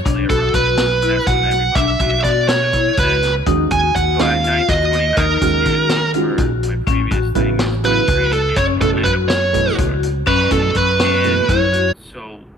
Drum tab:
CC |-------|-------|-------|-------|
HH |xxxxxxx|xxxxxxx|xxxxxxx|xxxxxxx|
SD |---o---|---o--o|---o-o-|---o---|
BD |ooo--o-|ooo-oo-|ooo--o-|ooo--o-|

CC |-------|-------|x------|
HH |xxxxxxx|xxxxxxx|-xxxxxx|
SD |---o---|---o---|---o---|
BD |ooo--o-|ooo-oo-|ooo--o-|